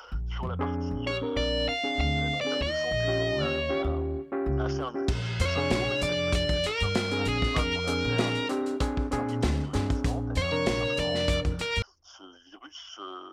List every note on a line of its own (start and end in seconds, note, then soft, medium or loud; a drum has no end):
0.12 0.41 A#1 medium
0.43 0.93 F2 medium
0.59 1.09 C4 medium
0.59 1.09 D4 medium
0.59 1.10 G#4 medium
0.91 1.20 A#1 medium
1.07 1.15 C#5 medium
1.22 1.71 C4 medium
1.22 1.71 D4 medium
1.22 1.72 A#4 medium
1.36 1.65 A#1 medium
1.36 1.68 D5 medium
1.69 1.99 F5 medium
1.83 2.33 C4 medium
1.83 2.33 D4 medium
1.83 2.33 G#4 medium
1.98 2.27 D2 medium
1.98 2.41 F5 medium
2.41 2.60 C4 medium
2.41 2.61 D5 medium
2.46 2.60 D4 soft
2.46 2.60 G#4 medium
2.60 2.89 D#2 medium
2.60 3.43 D#5 medium
2.91 3.38 A#1 medium
3.07 3.57 C#4 medium
3.07 3.57 F4 medium
3.07 3.58 G4 medium
3.38 3.68 D#2 medium
3.43 3.81 C#5 medium
3.69 4.19 C#4 medium
3.69 4.19 F4 medium
3.69 4.20 G4 medium
3.84 4.13 D#2 medium
4.32 4.81 C#4 medium
4.32 4.82 F4 medium
4.32 4.82 G4 medium
4.46 4.75 C#2 medium
4.94 5.08 C#4 medium
4.94 5.09 F4 medium
4.94 5.09 G4 medium
5.08 5.38 A#1 medium
5.08 kick loud
5.08 crash medium
5.40 5.69 F2 medium
5.40 6.02 C#5 medium
5.40 closed hi-hat medium
5.56 6.56 C3 medium
5.56 6.56 D4 medium
5.56 6.57 G#4 medium
5.70 5.86 A#1 medium
5.70 snare medium
5.70 closed hi-hat medium
6.01 6.46 F2 medium
6.01 6.31 D5 medium
6.01 closed hi-hat medium
6.32 6.66 D5 medium
6.32 kick medium
6.32 closed hi-hat medium
6.49 6.63 F2 medium
6.49 kick medium
6.49 closed hi-hat soft
6.64 7.28 A#4 medium
6.64 muted upright bass stroke soft
6.64 closed hi-hat medium
6.80 7.23 G2 medium
6.80 closed hi-hat soft
6.95 snare loud
6.95 closed hi-hat medium
7.11 7.74 C4 medium
7.11 7.74 D4 medium
7.11 7.74 G#4 medium
7.11 closed hi-hat soft
7.25 7.42 A#1 medium
7.25 7.58 G#4 medium
7.25 closed hi-hat medium
7.42 kick medium
7.42 snare soft
7.57 8.02 F2 medium
7.57 8.47 A#4 medium
7.57 kick loud
7.57 closed hi-hat medium
7.87 8.13 C4 medium
7.87 8.13 D4 medium
7.87 8.13 G#4 medium
7.87 closed hi-hat medium
8.05 8.34 A#1 medium
8.18 8.44 C4 medium
8.18 8.44 D4 medium
8.18 8.45 G#4 medium
8.18 snare medium
8.18 closed hi-hat medium
8.35 closed hi-hat soft
8.49 8.75 C4 medium
8.49 8.75 D4 medium
8.49 8.76 G4 medium
8.49 closed hi-hat medium
8.66 closed hi-hat soft
8.80 9.06 C4 medium
8.80 9.06 D4 medium
8.80 9.07 G#4 medium
8.80 kick medium
8.80 closed hi-hat medium
8.97 kick medium
9.11 9.41 A#2 medium
9.11 9.63 C4 medium
9.11 9.63 D4 medium
9.11 9.63 G#4 loud
9.11 closed hi-hat medium
9.29 closed hi-hat soft
9.43 9.59 D2 medium
9.43 snare medium
9.43 closed hi-hat medium
9.73 9.90 G2 medium
9.73 10.36 C4 medium
9.73 10.37 D4 medium
9.73 10.37 G#4 medium
9.73 snare soft
9.73 closed hi-hat medium
9.90 kick medium
9.90 closed hi-hat soft
10.04 10.34 A#1 medium
10.04 kick medium
10.04 closed hi-hat medium
10.35 10.65 F2 medium
10.35 10.99 C#5 loud
10.35 closed hi-hat medium
10.51 11.52 C3 medium
10.51 11.52 D4 medium
10.51 11.52 A#4 medium
10.66 10.82 A#1 medium
10.66 snare medium
10.66 closed hi-hat medium
10.97 11.43 F2 medium
10.97 11.28 D5 medium
10.97 closed hi-hat medium
11.15 snare soft
11.28 11.38 D5 loud
11.28 kick medium
11.28 closed hi-hat medium
11.45 11.59 F2 medium
11.45 kick medium
11.45 closed hi-hat soft
11.59 11.82 A#4 medium
11.59 muted upright bass stroke soft
11.59 closed hi-hat medium
11.76 11.82 G2 medium
11.76 closed hi-hat soft